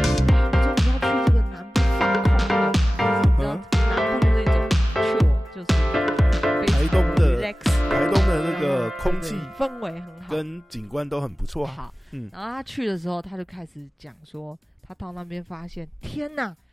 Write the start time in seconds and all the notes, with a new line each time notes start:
Already playing: D3 F4 C5 D5 F5
0.04 C2, cross-stick, open hi-hat
0.18 C2, closed hi-hat
0.29 C4 G4 A#4 C5 F5, kick
0.53 C4 G4 A#4 C5 F5, kick
0.77 kick, snare
1.02 C4 G4 A#4 C5 F5
1.27 kick
1.76 C4 G4 A#4 C5 F5, kick, snare
2.01 G3 G4 A#4 C5 F5
2.15 cross-stick
2.25 G3 G4 A4 A#4 F5, kick, cross-stick
2.39 snare
2.50 G3 G4 A4 A#4 F5, cross-stick
2.74 kick, snare
2.99 G3 G4 A4 A#4 F5
3.24 kick
3.72 A3 G4 A4 A#4 F5, kick, snare
3.97 A3 G4 A4 C5 E5, cross-stick
4.22 A3 G4 A4 C5 E5, kick
4.46 A3 G4 A4 C5 E5, kick
4.71 kick, snare
4.96 A3 G4 A4 C5 E5
5.20 kick
5.69 G4 A4 C5 E5, kick, snare
5.94 D3 F4 C5 D5 E5
6.08 cross-stick
6.19 D3 F4 C5 D5 E5, kick, cross-stick
6.32 snare
6.43 D3 F4 C5 D5 E5, cross-stick
6.68 kick, snare
6.92 D3 F4 C5 D5 E5, kick
7.17 kick
7.66 D3 F4 C5 D5 E5, kick, snare
7.91 D3 F4 C5 D5 E5, cross-stick
8.15 F4 C5 D5 E5, kick, snare, clap